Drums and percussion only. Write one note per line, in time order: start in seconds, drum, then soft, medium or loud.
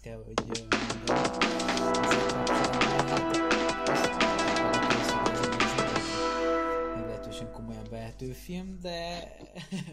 0.38 kick loud
0.38 closed hi-hat medium
0.55 closed hi-hat medium
0.55 shaker medium
0.73 snare loud
0.73 closed hi-hat loud
0.73 closed hi-hat medium
0.81 snare soft
0.90 kick medium
0.90 closed hi-hat medium
0.90 shaker medium
1.07 closed hi-hat loud
1.07 closed hi-hat medium
1.16 snare soft
1.25 kick loud
1.25 closed hi-hat medium
1.25 shaker medium
1.34 shaker soft
1.42 snare loud
1.42 closed hi-hat loud
1.51 closed hi-hat soft
1.60 closed hi-hat medium
1.60 open hi-hat medium
1.60 shaker medium
1.68 snare medium
1.68 snare soft
1.68 shaker soft
1.77 closed hi-hat medium
1.77 closed hi-hat loud
1.95 closed hi-hat medium
1.95 shaker medium
2.03 snare soft
2.12 snare loud
2.12 closed hi-hat loud
2.12 closed hi-hat medium
2.21 snare medium
2.21 snare soft
2.30 kick medium
2.30 closed hi-hat medium
2.30 shaker medium
2.47 closed hi-hat medium
2.56 snare soft
2.64 kick loud
2.64 closed hi-hat medium
2.64 shaker medium
2.73 snare soft
2.73 shaker soft
2.82 snare loud
2.82 closed hi-hat medium
2.82 closed hi-hat loud
2.91 closed hi-hat soft
2.99 closed hi-hat medium
2.99 shaker medium
3.08 snare medium
3.08 shaker soft
3.17 kick loud
3.17 closed hi-hat medium
3.34 closed hi-hat medium
3.34 shaker medium
3.52 snare loud
3.52 closed hi-hat medium
3.52 closed hi-hat loud
3.60 snare soft
3.69 kick medium
3.69 closed hi-hat medium
3.69 shaker medium
3.87 closed hi-hat medium
3.87 closed hi-hat loud
3.95 snare soft
4.04 kick loud
4.04 closed hi-hat medium
4.04 shaker medium
4.13 shaker soft
4.21 snare loud
4.21 closed hi-hat medium
4.30 closed hi-hat soft
4.39 closed hi-hat medium
4.39 open hi-hat medium
4.39 shaker medium
4.48 snare medium
4.48 snare soft
4.48 shaker soft
4.56 closed hi-hat medium
4.56 closed hi-hat loud
4.74 closed hi-hat medium
4.74 shaker medium
4.83 snare soft
4.91 snare loud
4.91 closed hi-hat medium
5.00 snare medium
5.00 snare soft
5.09 kick medium
5.09 closed hi-hat medium
5.09 shaker medium
5.26 closed hi-hat medium
5.35 snare soft
5.43 kick loud
5.43 closed hi-hat medium
5.43 shaker medium
5.52 snare soft
5.52 shaker soft
5.61 snare loud
5.61 closed hi-hat medium
5.70 closed hi-hat soft
5.78 closed hi-hat medium
5.78 shaker medium
5.87 snare soft
5.87 shaker soft
5.96 kick loud
5.96 crash medium